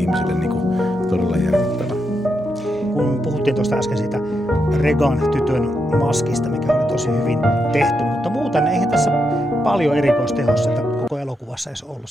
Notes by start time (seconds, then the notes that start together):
Already playing: A#2 F#3 A#3 F#4 D#5
0.07 A#3 F#5 A#5
0.14 F#6
0.25 F#4
0.44 A#3
0.63 F#3
0.79 A#4
1.00 F#4
1.18 A#3
1.35 F#3
1.53 B2 D5
1.70 D#4
1.91 G#4
2.08 G#3
2.25 D#5
2.46 D#4
2.64 G#4
2.82 G#3
2.99 B2 B4
3.19 D#4
3.38 G#4
3.56 G#3
3.72 A#4
3.94 D#4
4.12 G#4
4.32 G#3
4.49 D#2 A#4
4.67 F#4
4.86 A#3
5.04 D#3
5.21 G#4
5.41 F#4
5.58 A#3
5.75 D#3
5.92 A#2 A#4
6.12 F#4
6.32 A#3
6.52 D#3
6.69 D#5
6.90 F#4
7.07 A#3
7.25 D#3
7.43 A#2 F5
7.64 D4
7.81 F4 G#5
7.99 A#3
8.38 D4
8.56 F4 F#5
8.76 A#3
8.93 D3 F5
9.12 D4
9.32 F4
9.52 A#3
9.89 D4
10.08 F4 D5
10.29 A#3
10.48 A#2 D#5
10.65 D#4
10.84 F#4
11.03 A#3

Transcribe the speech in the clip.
ihmiselle niin kuin todella järkyttävä. Kun puhuttiin tuosta äsken siitä Regan tytön maskista, mikä oli tosi hyvin tehty, mutta muuten eihän tässä paljon erikoistehossa sitä koko elokuvassa edes ollut.